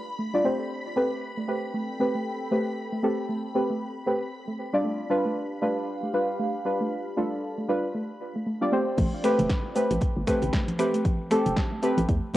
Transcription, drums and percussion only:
8.98 kick, closed hi-hat, crash, high conga, shaker
9.24 finger snap, open hi-hat, shaker
9.39 closed hi-hat, high conga, low conga, shaker
9.50 kick, snare, closed hi-hat, shaker
9.76 open hi-hat, shaker
9.91 closed hi-hat, high conga, shaker
10.01 kick, closed hi-hat, muted conga, shaker
10.27 finger snap, kick, open hi-hat, high conga, shaker
10.42 closed hi-hat, low conga, shaker
10.53 kick, snare, closed hi-hat, shaker
10.68 closed hi-hat, high conga
10.79 finger snap, open hi-hat, shaker
10.94 closed hi-hat, shaker
11.05 kick, closed hi-hat, high conga, shaker
11.31 finger snap, open hi-hat, shaker
11.46 closed hi-hat, high conga, shaker
11.56 kick, snare, closed hi-hat, shaker
11.83 open hi-hat, shaker
11.97 closed hi-hat, high conga, shaker
12.08 kick, closed hi-hat, shaker

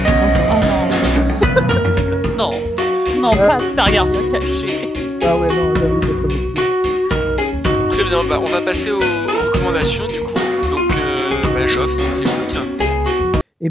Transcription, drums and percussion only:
0.08 kick, ride
0.35 kick, ride
0.62 kick, snare, ride
0.89 snare
1.02 snare
1.16 high tom
1.29 high tom
1.43 kick, mid tom
1.57 mid tom
1.70 floor tom
1.84 floor tom
1.97 kick, closed hi-hat
2.24 kick, closed hi-hat
2.51 closed hi-hat
2.78 closed hi-hat
3.05 closed hi-hat
3.32 kick, closed hi-hat
3.59 closed hi-hat
3.85 kick, closed hi-hat
4.14 closed hi-hat
4.41 closed hi-hat
4.67 closed hi-hat
4.94 closed hi-hat
5.21 closed hi-hat
5.49 closed hi-hat
5.75 kick, closed hi-hat
6.02 kick, closed hi-hat
6.29 closed hi-hat
6.56 closed hi-hat
6.84 closed hi-hat
7.10 kick, closed hi-hat
7.38 closed hi-hat
7.64 kick, closed hi-hat
7.92 closed hi-hat
8.19 closed hi-hat
8.46 closed hi-hat
8.73 closed hi-hat
9.01 closed hi-hat
9.28 closed hi-hat
9.54 kick, closed hi-hat
9.82 kick, closed hi-hat
10.09 closed hi-hat
10.36 snare, closed hi-hat
10.63 closed hi-hat
10.90 kick, closed hi-hat
11.16 closed hi-hat
11.43 kick, closed hi-hat
11.70 closed hi-hat
11.98 snare, closed hi-hat
12.25 snare, closed hi-hat
12.53 closed hi-hat
12.80 closed hi-hat
13.07 closed hi-hat
13.34 kick, closed hi-hat

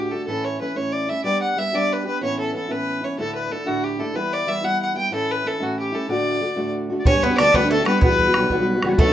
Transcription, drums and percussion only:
7.05 bodhran
7.23 bodhran
7.38 bodhran
7.54 bodhran
7.86 bodhran
8.02 bodhran
8.19 bodhran
8.34 bodhran
8.50 bodhran
8.82 bodhran
8.98 bodhran

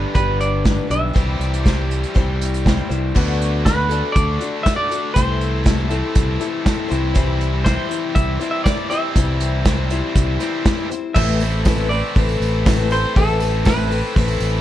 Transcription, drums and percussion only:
0.15 kick, closed hi-hat
0.41 closed hi-hat
0.65 kick, snare, closed hi-hat
0.91 closed hi-hat
1.16 kick, closed hi-hat
1.41 closed hi-hat
1.54 closed hi-hat
1.66 kick, snare, closed hi-hat
1.91 closed hi-hat
2.04 closed hi-hat
2.16 kick, closed hi-hat
2.41 closed hi-hat
2.54 closed hi-hat
2.66 kick, snare, closed hi-hat
2.91 closed hi-hat
3.16 kick, crash
3.42 closed hi-hat
3.66 kick, snare, closed hi-hat
3.91 closed hi-hat
4.16 kick, closed hi-hat
4.41 closed hi-hat
4.66 kick, snare, closed hi-hat
4.91 closed hi-hat
5.16 kick, closed hi-hat
5.41 closed hi-hat
5.66 kick, snare, closed hi-hat
5.91 closed hi-hat
6.15 kick, closed hi-hat
6.41 closed hi-hat
6.66 kick, snare, closed hi-hat
6.91 closed hi-hat
7.15 kick, closed hi-hat
7.41 closed hi-hat
7.66 kick, snare, closed hi-hat
7.91 closed hi-hat
8.15 kick, closed hi-hat
8.41 closed hi-hat
8.66 kick, snare, closed hi-hat
8.91 closed hi-hat
9.16 kick, closed hi-hat
9.40 closed hi-hat
9.65 kick, snare, closed hi-hat
9.90 closed hi-hat
10.15 kick, closed hi-hat
10.40 snare, closed hi-hat
10.65 kick, snare, closed hi-hat
10.91 closed hi-hat
11.16 kick, crash, tambourine
11.28 tambourine
11.40 open hi-hat, tambourine
11.53 tambourine
11.65 kick, snare, open hi-hat, tambourine
11.90 open hi-hat, tambourine
12.03 tambourine
12.16 kick, open hi-hat
12.29 tambourine
12.42 open hi-hat, tambourine
12.66 kick, snare, open hi-hat, tambourine
12.91 open hi-hat, tambourine
13.04 tambourine
13.16 kick, open hi-hat, tambourine
13.28 tambourine
13.40 open hi-hat, tambourine
13.53 tambourine
13.65 kick, snare, open hi-hat, tambourine
13.91 open hi-hat, tambourine
14.04 tambourine
14.16 kick, open hi-hat
14.28 tambourine
14.40 open hi-hat, tambourine

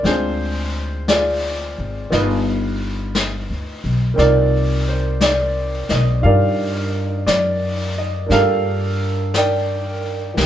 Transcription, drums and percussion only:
0.05 brush sweep, snare
1.08 brush sweep, snare, hi-hat pedal
2.12 brush sweep, snare
3.15 brush sweep, snare, hi-hat pedal
4.18 brush sweep, snare
5.21 brush sweep, snare, hi-hat pedal
5.89 snare
6.24 brush sweep
7.27 brush sweep, snare, hi-hat pedal
8.31 brush sweep, snare
9.34 brush sweep, snare, hi-hat pedal
10.37 brush sweep, snare

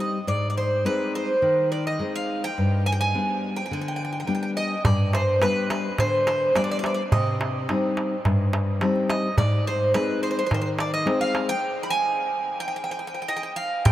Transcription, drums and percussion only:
4.85 darbuka dum
5.00 darbuka tek
5.13 darbuka tek
5.42 darbuka tek
5.70 darbuka tek
5.98 darbuka tek, darbuka dum
6.27 darbuka tek
6.56 darbuka tek
6.70 darbuka tek
6.84 darbuka tek
7.12 darbuka dum
7.27 darbuka tek
7.41 darbuka tek
7.69 darbuka tek
7.97 darbuka tek
8.25 darbuka tek, darbuka dum
8.53 darbuka tek
8.81 darbuka tek
8.96 darbuka tek
9.10 darbuka tek
9.38 darbuka dum
9.52 darbuka tek
9.94 darbuka tek
10.51 darbuka tek, darbuka dum
10.79 darbuka tek
11.07 darbuka tek
11.22 darbuka tek
11.35 darbuka tek
13.86 darbuka dum

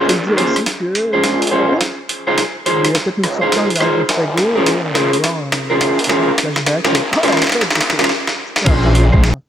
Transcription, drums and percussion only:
0.09 snare, closed hi-hat
0.38 closed hi-hat
0.56 cross-stick, closed hi-hat
0.66 snare, closed hi-hat
0.95 closed hi-hat
1.24 snare, closed hi-hat
1.42 closed hi-hat
1.47 closed hi-hat
1.81 snare, closed hi-hat
2.09 closed hi-hat
2.38 snare, closed hi-hat
2.66 closed hi-hat
2.85 cross-stick, closed hi-hat
2.95 snare, closed hi-hat
3.24 cross-stick, closed hi-hat
3.52 snare, closed hi-hat
3.70 closed hi-hat
3.76 closed hi-hat
3.81 cross-stick
4.09 snare, closed hi-hat
4.38 snare, closed hi-hat
4.66 snare, closed hi-hat
4.95 snare, closed hi-hat
5.13 closed hi-hat
5.24 snare, closed hi-hat
5.52 snare, closed hi-hat
5.81 snare, closed hi-hat
5.99 closed hi-hat
6.04 closed hi-hat
6.09 snare
6.38 snare, closed hi-hat
6.56 snare
6.66 snare, closed hi-hat
6.85 snare
6.95 snare, closed hi-hat
7.13 snare
7.23 snare, closed hi-hat
7.28 snare
7.33 snare
7.37 snare
7.42 snare, closed hi-hat
7.44 snare
7.47 snare
7.49 snare
7.52 snare, closed hi-hat
7.61 snare
7.70 snare
7.75 snare
7.81 snare, closed hi-hat
7.90 snare
7.99 snare, closed hi-hat
8.04 snare
8.09 snare
8.27 snare
8.56 snare
8.66 kick, closed hi-hat, crash
8.95 closed hi-hat
9.13 kick
9.24 snare, closed hi-hat

